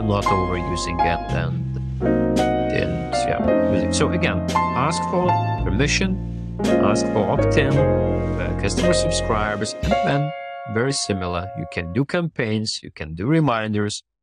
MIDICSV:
0, 0, Header, 1, 5, 480
1, 0, Start_track
1, 0, Key_signature, -5, "minor"
1, 0, Tempo, 1069519
1, 578, Time_signature, 4, 2, 24, 8
1, 5399, End_track
2, 0, Start_track
2, 0, Title_t, "Grand piano"
2, 0, Program_c, 0, 0
2, 0, Control_c, 0, 64, 127
2, 0, Note_on_c, 0, 48, 37
2, 0, Note_on_c, 0, 53, 39
2, 0, Note_on_c, 0, 58, 38
2, 0, Note_on_c, 0, 63, 43
2, 0, Note_on_c, 0, 72, 49
2, 0, Note_on_c, 0, 73, 48
2, 0, Note_on_c, 0, 75, 64
2, 0, Note_on_c, 0, 77, 61
2, 0, Note_on_c, 0, 78, 59
2, 91, Note_off_c, 0, 72, 0
2, 117, Note_on_c, 0, 84, 83
2, 122, Note_off_c, 0, 75, 0
2, 124, Note_on_c, 0, 80, 58
2, 415, Note_off_c, 0, 80, 0
2, 439, Note_off_c, 0, 84, 0
2, 444, Note_on_c, 0, 80, 68
2, 450, Note_off_c, 0, 77, 0
2, 450, Note_on_c, 0, 77, 50
2, 569, Note_off_c, 0, 53, 0
2, 577, Note_off_c, 0, 58, 0
2, 580, Note_off_c, 0, 80, 0
2, 583, Note_off_c, 0, 77, 0
2, 583, Control_c, 0, 64, 0
2, 584, Note_off_c, 0, 48, 0
2, 584, Note_off_c, 0, 78, 0
2, 587, Note_off_c, 0, 73, 0
2, 594, Note_off_c, 0, 63, 0
2, 659, Control_c, 0, 64, 127
2, 899, Note_on_c, 0, 54, 50
2, 906, Note_on_c, 0, 58, 49
2, 917, Note_on_c, 0, 60, 46
2, 923, Note_on_c, 0, 63, 54
2, 1073, Note_on_c, 0, 75, 53
2, 1073, Note_on_c, 0, 78, 69
2, 1369, Note_off_c, 0, 75, 0
2, 1397, Note_off_c, 0, 78, 0
2, 1402, Note_on_c, 0, 74, 48
2, 1404, Note_on_c, 0, 77, 64
2, 1523, Note_on_c, 0, 57, 41
2, 1531, Note_off_c, 0, 60, 0
2, 1538, Note_off_c, 0, 54, 0
2, 1538, Note_on_c, 0, 60, 39
2, 1539, Note_off_c, 0, 74, 0
2, 1540, Note_off_c, 0, 77, 0
2, 1541, Note_off_c, 0, 58, 0
2, 1543, Control_c, 0, 64, 0
2, 1550, Note_off_c, 0, 63, 0
2, 1556, Note_on_c, 0, 61, 38
2, 1561, Note_on_c, 0, 72, 53
2, 1561, Note_on_c, 0, 75, 69
2, 1574, Note_on_c, 0, 63, 47
2, 1618, Control_c, 0, 64, 127
2, 2011, Note_off_c, 0, 72, 0
2, 2042, Note_on_c, 0, 81, 66
2, 2043, Note_off_c, 0, 75, 0
2, 2046, Note_on_c, 0, 84, 83
2, 2333, Note_off_c, 0, 81, 0
2, 2362, Note_off_c, 0, 84, 0
2, 2370, Note_on_c, 0, 77, 52
2, 2372, Note_on_c, 0, 81, 67
2, 2490, Note_off_c, 0, 57, 0
2, 2497, Note_off_c, 0, 60, 0
2, 2503, Note_off_c, 0, 77, 0
2, 2504, Note_off_c, 0, 81, 0
2, 2504, Control_c, 0, 64, 0
2, 2506, Note_off_c, 0, 61, 0
2, 2515, Note_off_c, 0, 63, 0
2, 2572, Control_c, 0, 64, 127
2, 2958, Note_on_c, 0, 56, 51
2, 2975, Note_on_c, 0, 58, 43
2, 2993, Note_on_c, 0, 61, 48
2, 2999, Note_on_c, 0, 75, 71
2, 3007, Note_on_c, 0, 72, 51
2, 3011, Note_on_c, 0, 65, 53
2, 3295, Note_off_c, 0, 72, 0
2, 3310, Note_on_c, 0, 63, 42
2, 3315, Note_on_c, 0, 73, 62
2, 3318, Note_off_c, 0, 75, 0
2, 3329, Note_on_c, 0, 70, 47
2, 3462, Note_off_c, 0, 70, 0
2, 3469, Note_off_c, 0, 73, 0
2, 3483, Note_on_c, 0, 72, 72
2, 3493, Note_on_c, 0, 68, 51
2, 3936, Note_off_c, 0, 68, 0
2, 3960, Note_off_c, 0, 72, 0
2, 3964, Note_on_c, 0, 75, 76
2, 3967, Note_on_c, 0, 72, 58
2, 4405, Note_off_c, 0, 56, 0
2, 4412, Note_off_c, 0, 72, 0
2, 4413, Note_off_c, 0, 58, 0
2, 4420, Note_off_c, 0, 63, 0
2, 4420, Control_c, 0, 64, 0
2, 4422, Note_off_c, 0, 61, 0
2, 4431, Note_off_c, 0, 65, 0
2, 4442, Note_off_c, 0, 75, 0
2, 4448, Note_on_c, 0, 77, 77
2, 4451, Note_on_c, 0, 73, 59
2, 5399, Note_off_c, 0, 73, 0
2, 5399, Note_off_c, 0, 77, 0
2, 5399, End_track
3, 0, Start_track
3, 0, Title_t, "Upright bass"
3, 0, Program_c, 1, 32
3, 0, Note_on_c, 1, 32, 67
3, 562, Note_off_c, 1, 32, 0
3, 577, Note_on_c, 1, 36, 61
3, 1520, Note_off_c, 1, 36, 0
3, 1543, Note_on_c, 1, 41, 70
3, 2324, Note_off_c, 1, 41, 0
3, 2344, Note_on_c, 1, 33, 55
3, 2489, Note_off_c, 1, 33, 0
3, 2503, Note_on_c, 1, 34, 70
3, 3283, Note_off_c, 1, 34, 0
3, 3302, Note_on_c, 1, 32, 56
3, 3447, Note_off_c, 1, 32, 0
3, 3456, Note_on_c, 1, 29, 71
3, 4238, Note_off_c, 1, 29, 0
3, 5399, End_track
4, 0, Start_track
4, 0, Title_t, "Muted upright bass strokes"
4, 4254, Note_on_c, 9, 29, 32
4, 4299, Note_off_c, 9, 29, 0
4, 5399, End_track
5, 0, Start_track
5, 0, Title_t, "Drums"
5, 97, Note_on_c, 9, 25, 33
5, 97, Note_on_c, 9, 38, 40
5, 97, Note_on_c, 9, 44, 47
5, 142, Note_off_c, 9, 38, 0
5, 142, Note_off_c, 9, 44, 0
5, 577, Note_off_c, 9, 25, 0
5, 577, Note_on_c, 9, 25, 36
5, 577, Note_on_c, 9, 38, 24
5, 622, Note_off_c, 9, 38, 0
5, 1059, Note_off_c, 9, 25, 0
5, 1059, Note_on_c, 9, 25, 32
5, 1059, Note_on_c, 9, 38, 36
5, 1059, Note_on_c, 9, 44, 47
5, 1104, Note_off_c, 9, 38, 0
5, 1104, Note_off_c, 9, 44, 0
5, 1537, Note_off_c, 9, 25, 0
5, 1537, Note_on_c, 9, 25, 32
5, 2012, Note_off_c, 9, 25, 0
5, 2012, Note_on_c, 9, 25, 35
5, 2012, Note_on_c, 9, 38, 40
5, 2012, Note_on_c, 9, 44, 53
5, 2057, Note_off_c, 9, 38, 0
5, 2057, Note_off_c, 9, 44, 0
5, 2492, Note_off_c, 9, 25, 0
5, 2492, Note_on_c, 9, 25, 28
5, 2979, Note_off_c, 9, 25, 0
5, 2979, Note_on_c, 9, 25, 33
5, 2979, Note_on_c, 9, 38, 37
5, 2979, Note_on_c, 9, 44, 47
5, 3024, Note_off_c, 9, 38, 0
5, 3024, Note_off_c, 9, 44, 0
5, 3457, Note_off_c, 9, 25, 0
5, 3457, Note_on_c, 9, 25, 29
5, 3457, Note_on_c, 9, 38, 25
5, 3502, Note_off_c, 9, 38, 0
5, 3937, Note_off_c, 9, 25, 0
5, 3937, Note_on_c, 9, 25, 33
5, 3937, Note_on_c, 9, 38, 39
5, 3937, Note_on_c, 9, 44, 49
5, 3982, Note_off_c, 9, 38, 0
5, 3982, Note_off_c, 9, 44, 0
5, 4411, Note_on_c, 9, 49, 58
5, 4412, Note_on_c, 9, 36, 62
5, 4456, Note_off_c, 9, 36, 0
5, 4456, Note_off_c, 9, 49, 0
5, 4640, Note_off_c, 9, 25, 0
5, 5399, End_track
0, 0, End_of_file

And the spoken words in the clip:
Not overusing it and, and yeah, music. So again, ask for permission, ask for opt-in, the customer subscribers, and then very similar. You can do campaigns, you can do reminders,